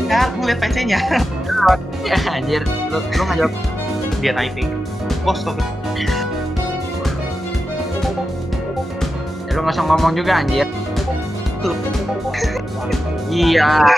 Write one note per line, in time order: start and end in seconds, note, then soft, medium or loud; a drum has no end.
0.00 2.38 C#3 medium
0.00 2.38 F3 medium
0.00 13.89 F#3 medium
0.00 2.38 A#3 medium
0.00 0.17 C#4 medium
0.00 0.69 F4 medium
0.09 0.19 F#2 loud
0.09 0.19 C#4 medium
0.09 0.19 C#5 medium
0.09 muted clean electric guitar stroke medium
0.09 closed hi-hat medium
0.20 0.38 F#2 loud
0.20 muted clean electric guitar stroke soft
0.20 kick loud
0.20 snare medium
0.20 clap loud
0.20 clap medium
0.20 closed hi-hat medium
0.34 0.44 C#4 medium
0.34 0.45 F4 medium
0.34 0.45 A#4 medium
0.34 0.45 C#5 medium
0.45 0.63 F1 loud
0.45 muted clean electric guitar stroke soft
0.45 open hi-hat medium
0.59 muted clean electric guitar stroke soft
0.59 closed hi-hat soft
0.69 0.87 F#1 loud
0.69 0.89 C#4 medium
0.69 2.40 D#4 medium
0.69 0.82 F4 medium
0.69 0.82 A#4 loud
0.69 0.81 C#5 medium
0.69 kick loud
0.69 closed hi-hat medium
0.83 muted clean electric guitar stroke soft
0.94 1.04 F#2 medium
0.94 muted clean electric guitar stroke soft
0.94 open hi-hat medium
1.07 1.16 F#2 loud
1.07 1.17 C#4 soft
1.07 1.17 F4 medium
1.07 1.17 A#4 medium
1.07 1.18 C#5 medium
1.07 closed hi-hat soft
1.18 1.36 C#2 loud
1.18 muted clean electric guitar stroke soft
1.18 kick loud
1.18 snare loud
1.18 clap medium
1.18 closed hi-hat medium
1.32 1.42 C#4 medium
1.32 1.42 F4 medium
1.32 1.43 A#4 medium
1.32 1.43 C#5 medium
1.43 1.61 F#2 loud
1.43 muted clean electric guitar stroke soft
1.43 open hi-hat medium
1.56 muted clean electric guitar stroke soft
1.56 closed hi-hat medium
1.68 1.85 F#1 loud
1.68 muted clean electric guitar stroke soft
1.68 kick loud
1.68 closed hi-hat medium
1.81 muted clean electric guitar stroke soft
1.93 2.02 F#2 loud
1.93 2.12 C#4 medium
1.93 2.06 F4 medium
1.93 2.05 A#4 medium
1.93 2.04 C#5 medium
1.93 open hi-hat medium
2.05 2.14 F#2 loud
2.05 muted clean electric guitar stroke medium
2.05 closed hi-hat medium
2.16 2.34 F#2 loud
2.16 kick loud
2.16 snare loud
2.16 clap medium
2.16 closed hi-hat medium
2.30 muted clean electric guitar stroke soft
2.41 2.75 G#1 loud
2.41 6.53 D#3 medium
2.41 6.53 G#3 medium
2.41 6.53 B3 medium
2.41 2.61 D#4 medium
2.41 6.53 F#4 medium
2.41 2.54 F#4 medium
2.41 2.54 B4 medium
2.41 2.53 D#5 medium
2.41 open hi-hat medium
2.54 muted clean electric guitar stroke soft
2.54 closed hi-hat soft
2.66 2.86 D#4 medium
2.66 2.76 F#4 loud
2.66 2.79 F#4 loud
2.66 2.79 B4 medium
2.66 2.78 D#5 loud
2.66 2.76 F#5 loud
2.66 kick loud
2.66 closed hi-hat medium
2.79 muted clean electric guitar stroke medium
2.90 3.00 G#2 loud
2.90 3.01 F4 medium
2.90 3.01 F5 medium
2.90 muted clean electric guitar stroke soft
2.90 open hi-hat medium
3.03 3.12 G#2 loud
3.03 3.14 D#4 soft
3.03 3.14 F#4 medium
3.03 3.14 B4 medium
3.03 3.15 D#5 medium
3.03 closed hi-hat soft
3.15 3.32 D#2 medium
3.15 muted clean electric guitar stroke medium
3.15 kick loud
3.15 snare loud
3.15 clap medium
3.15 closed hi-hat medium
3.27 3.37 D#4 medium
3.27 3.38 F#4 medium
3.27 3.38 B4 medium
3.27 3.39 F5 medium
3.27 3.37 F#5 medium
3.39 3.57 G#2 loud
3.39 muted clean electric guitar stroke soft
3.39 open hi-hat medium
3.52 3.62 F4 medium
3.52 3.62 F5 medium
3.52 muted clean electric guitar stroke soft
3.52 closed hi-hat medium
3.64 3.81 G#1 loud
3.64 muted clean electric guitar stroke soft
3.64 kick loud
3.64 closed hi-hat medium
3.77 3.86 D#4 medium
3.77 3.86 D#5 loud
3.77 muted clean electric guitar stroke soft
3.88 3.98 G#2 loud
3.88 4.08 D#4 medium
3.88 4.02 F#4 medium
3.88 4.02 B4 medium
3.88 4.01 D#5 medium
3.88 open hi-hat medium
4.01 4.10 G#2 loud
4.01 4.11 C#4 medium
4.01 4.10 C#5 medium
4.01 muted clean electric guitar stroke soft
4.01 closed hi-hat medium
4.12 4.29 G#2 loud
4.12 muted clean electric guitar stroke soft
4.12 kick loud
4.12 snare loud
4.12 clap loud
4.12 clap medium
4.12 closed hi-hat medium
4.26 4.37 D#4 medium
4.26 4.38 F#4 medium
4.26 4.38 B4 medium
4.26 4.38 D#5 medium
4.38 4.54 G1 loud
4.38 muted clean electric guitar stroke soft
4.38 open hi-hat medium
4.51 muted clean electric guitar stroke soft
4.51 closed hi-hat soft
4.61 4.79 G#1 loud
4.61 4.81 D#4 loud
4.61 4.76 F#4 medium
4.61 4.75 B4 loud
4.61 4.75 D#5 loud
4.61 kick loud
4.61 closed hi-hat medium
4.76 muted clean electric guitar stroke soft
4.85 4.95 G#2 medium
4.85 muted clean electric guitar stroke soft
4.85 open hi-hat medium
4.99 5.07 G#2 loud
4.99 5.10 D#4 medium
4.99 5.10 F#4 medium
4.99 5.11 B4 medium
4.99 5.11 D#5 medium
4.99 closed hi-hat soft
5.10 5.27 D#2 medium
5.10 muted clean electric guitar stroke soft
5.10 kick loud
5.10 snare loud
5.10 clap medium
5.10 closed hi-hat medium
5.24 5.34 D#4 medium
5.24 5.35 F#4 medium
5.24 5.35 B4 medium
5.24 5.36 D#5 medium
5.35 5.52 G#2 loud
5.35 muted clean electric guitar stroke soft
5.35 open hi-hat medium
5.48 muted clean electric guitar stroke soft
5.48 closed hi-hat medium
5.59 5.76 G#1 loud
5.59 5.68 G#3 medium
5.59 5.68 F#4 medium
5.59 5.68 B4 loud
5.59 muted clean electric guitar stroke soft
5.59 kick loud
5.59 closed hi-hat medium
5.72 muted clean electric guitar stroke soft
5.83 5.93 G#2 loud
5.83 5.92 G#3 medium
5.83 6.04 D#4 medium
5.83 5.92 F#4 medium
5.83 5.96 F#4 medium
5.83 5.92 B4 medium
5.83 5.96 B4 medium
5.83 5.96 D#5 medium
5.83 open hi-hat medium
5.97 6.05 G#2 loud
5.97 muted clean electric guitar stroke soft
5.97 closed hi-hat medium
6.07 6.25 G#2 loud
6.07 6.44 G#3 loud
6.07 6.44 F#4 loud
6.07 6.44 B4 loud
6.07 kick loud
6.07 snare loud
6.07 clap medium
6.07 closed hi-hat medium
6.21 muted clean electric guitar stroke soft
6.31 6.49 F1 loud
6.31 6.52 D#4 medium
6.31 6.45 F#4 medium
6.31 6.45 B4 medium
6.31 6.44 D#5 loud
6.31 open hi-hat medium
6.45 muted clean electric guitar stroke soft
6.45 closed hi-hat soft
6.56 6.74 F#1 loud
6.56 10.20 C#3 medium
6.56 10.20 F3 medium
6.56 10.20 A#3 medium
6.56 6.76 C#4 medium
6.56 10.20 F4 medium
6.56 6.69 F4 medium
6.56 6.67 F#4 loud
6.56 6.69 A#4 medium
6.56 6.68 C#5 medium
6.56 6.67 F#5 loud
6.56 kick loud
6.56 closed hi-hat medium
6.70 muted clean electric guitar stroke soft
6.80 6.90 F#2 medium
6.80 6.92 F4 medium
6.80 6.92 F5 medium
6.80 muted clean electric guitar stroke soft
6.80 open hi-hat medium
6.94 7.02 F#2 loud
6.94 7.04 C#4 soft
6.94 7.05 F4 medium
6.94 7.05 A#4 medium
6.94 7.05 C#5 medium
6.94 closed hi-hat soft
7.05 7.22 C#2 medium
7.05 muted clean electric guitar stroke soft
7.05 kick loud
7.05 snare loud
7.05 clap medium
7.05 closed hi-hat medium
7.19 7.29 C#4 medium
7.19 7.30 F4 medium
7.19 7.28 F#4 medium
7.19 7.30 A#4 medium
7.19 7.31 D#5 medium
7.19 7.28 F#5 loud
7.30 7.47 F#2 medium
7.30 muted clean electric guitar stroke soft
7.30 open hi-hat medium
7.43 7.53 F4 medium
7.43 7.53 F5 medium
7.43 muted clean electric guitar stroke soft
7.43 closed hi-hat medium
7.54 7.71 F#1 loud
7.54 muted clean electric guitar stroke soft
7.54 kick loud
7.54 closed hi-hat medium
7.67 7.77 D#4 loud
7.67 7.77 D#5 loud
7.67 muted clean electric guitar stroke soft
7.78 7.88 F#2 loud
7.78 7.99 C#4 medium
7.78 7.92 F4 medium
7.78 7.92 A#4 medium
7.78 7.91 C#5 medium
7.78 open hi-hat medium
7.92 8.00 F#2 loud
7.92 8.02 C#4 medium
7.92 8.02 C#5 medium
7.92 muted clean electric guitar stroke medium
7.92 closed hi-hat medium
8.03 8.20 F#2 loud
8.03 muted clean electric guitar stroke medium
8.03 kick loud
8.03 snare medium
8.03 clap loud
8.03 clap medium
8.03 closed hi-hat medium
8.17 8.27 C#4 medium
8.17 8.27 F4 medium
8.17 8.28 A#4 medium
8.17 8.28 C#5 medium
8.28 8.45 F1 loud
8.28 muted clean electric guitar stroke soft
8.28 open hi-hat medium
8.41 muted clean electric guitar stroke soft
8.41 closed hi-hat soft
8.52 8.69 F#1 loud
8.52 8.72 C#4 medium
8.52 8.66 F4 medium
8.52 8.65 A#4 medium
8.52 8.64 C#5 loud
8.52 kick loud
8.52 closed hi-hat medium
8.66 muted clean electric guitar stroke soft
8.76 8.86 F#2 medium
8.76 muted clean electric guitar stroke soft
8.76 open hi-hat medium
8.90 8.98 F#2 loud
8.90 9.00 C#4 soft
8.90 9.01 F4 medium
8.90 9.01 A#4 medium
8.90 9.01 C#5 medium
8.90 closed hi-hat soft
9.01 9.18 C#2 medium
9.01 muted clean electric guitar stroke soft
9.01 kick loud
9.01 snare loud
9.01 clap medium
9.01 closed hi-hat medium
9.14 9.25 C#4 medium
9.14 9.26 F4 medium
9.14 9.26 A#4 medium
9.14 9.26 C#5 loud
9.26 9.43 F#2 loud
9.26 muted clean electric guitar stroke soft
9.26 open hi-hat medium
9.39 muted clean electric guitar stroke soft
9.39 closed hi-hat soft
9.51 9.68 F#1 loud
9.51 muted clean electric guitar stroke soft
9.51 kick loud
9.51 closed hi-hat medium
9.64 muted clean electric guitar stroke soft
9.75 9.84 F#2 loud
9.75 9.95 C#4 medium
9.75 9.88 F4 medium
9.75 9.88 A#4 medium
9.75 9.87 C#5 loud
9.75 open hi-hat medium
9.88 9.96 F#2 medium
9.88 muted clean electric guitar stroke soft
9.88 closed hi-hat medium
9.99 10.16 F#2 loud
9.99 kick loud
9.99 snare loud
9.99 clap loud
9.99 clap medium
9.99 closed hi-hat medium
10.13 muted clean electric guitar stroke soft
10.23 10.57 G#1 loud
10.23 13.89 D#3 medium
10.23 13.89 G#3 medium
10.23 13.89 B3 medium
10.23 10.43 D#4 medium
10.23 13.89 F#4 medium
10.23 10.37 F#4 medium
10.23 10.36 B4 medium
10.23 10.36 D#5 medium
10.23 open hi-hat medium
10.37 muted clean electric guitar stroke soft
10.37 closed hi-hat soft
10.48 10.68 D#4 medium
10.48 10.59 F#4 loud
10.48 10.61 F#4 loud
10.48 10.60 B4 loud
10.48 10.60 D#5 loud
10.48 10.59 F#5 loud
10.48 kick loud
10.48 closed hi-hat medium
10.61 muted clean electric guitar stroke soft
10.72 10.82 G#2 loud
10.72 10.83 F4 medium
10.72 10.83 F5 medium
10.72 muted clean electric guitar stroke soft
10.72 open hi-hat medium
10.86 10.94 G#2 medium
10.86 10.96 D#4 medium
10.86 10.96 F#4 medium
10.86 10.96 B4 medium
10.86 10.97 D#5 medium
10.86 closed hi-hat soft
10.97 11.14 D#2 loud
10.97 muted clean electric guitar stroke medium
10.97 kick loud
10.97 snare loud
10.97 clap medium
10.97 closed hi-hat medium
11.10 11.21 D#4 medium
11.10 11.20 F#4 medium
11.10 11.21 F#4 medium
11.10 11.22 B4 medium
11.10 11.23 F5 medium
11.10 11.20 F#5 medium
11.22 11.39 G#2 loud
11.22 muted clean electric guitar stroke soft
11.22 open hi-hat medium
11.34 11.44 F4 medium
11.34 11.44 F5 medium
11.34 muted clean electric guitar stroke soft
11.34 closed hi-hat soft
11.46 11.63 G#1 loud
11.46 muted clean electric guitar stroke soft
11.46 kick loud
11.46 closed hi-hat medium
11.59 11.68 D#4 medium
11.59 11.68 D#5 loud
11.59 muted clean electric guitar stroke soft
11.70 11.80 G#2 loud
11.70 11.90 D#4 medium
11.70 11.84 F#4 medium
11.70 11.83 B4 loud
11.70 11.83 D#5 loud
11.70 open hi-hat medium
11.83 11.92 G#2 medium
11.83 11.93 C#4 medium
11.83 11.93 C#5 medium
11.83 muted clean electric guitar stroke medium
11.83 closed hi-hat soft
11.94 12.12 G#2 loud
11.94 muted clean electric guitar stroke medium
11.94 kick loud
11.94 snare medium
11.94 clap medium
11.94 closed hi-hat medium
12.08 12.18 D#4 medium
12.08 12.18 F#4 medium
12.08 12.19 B4 medium
12.08 12.19 D#5 medium
12.19 12.37 G1 medium
12.19 muted clean electric guitar stroke soft
12.19 open hi-hat medium
12.32 muted clean electric guitar stroke soft
12.32 closed hi-hat soft
12.44 12.61 G#1 loud
12.44 12.64 D#4 medium
12.44 12.56 F#4 medium
12.44 12.56 B4 loud
12.44 12.55 D#5 loud
12.44 kick loud
12.44 closed hi-hat medium
12.56 muted clean electric guitar stroke soft
12.68 12.77 G#2 loud
12.68 muted clean electric guitar stroke soft
12.68 open hi-hat medium
12.81 12.90 G#2 loud
12.81 12.92 D#4 medium
12.81 12.92 F#4 soft
12.81 12.92 B4 medium
12.81 12.93 D#5 medium
12.81 closed hi-hat soft
12.92 13.10 D#2 loud
12.92 muted clean electric guitar stroke soft
12.92 kick loud
12.92 snare loud
12.92 clap medium
12.92 closed hi-hat medium
13.06 13.15 D#4 medium
13.06 13.16 F#4 medium
13.06 13.16 B4 medium
13.06 13.16 D#5 medium
13.17 13.34 G#2 loud
13.17 muted clean electric guitar stroke soft
13.17 open hi-hat medium
13.30 muted clean electric guitar stroke soft
13.30 closed hi-hat soft
13.42 13.51 G#1 loud
13.42 13.50 G#3 medium
13.42 13.50 F#4 medium
13.42 13.50 B4 loud
13.42 muted clean electric guitar stroke soft
13.42 kick loud
13.42 high tom medium
13.54 13.63 G#2 medium
13.54 muted clean electric guitar stroke medium
13.54 high tom medium
13.66 13.76 G#1 loud
13.66 13.75 G#3 medium
13.66 13.86 D#4 medium
13.66 13.79 F#4 medium
13.66 13.75 F#4 medium
13.66 13.78 B4 medium
13.66 13.75 B4 loud
13.66 13.78 D#5 medium
13.66 mid tom medium
13.79 13.88 G#2 medium
13.79 muted clean electric guitar stroke soft
13.79 mid tom medium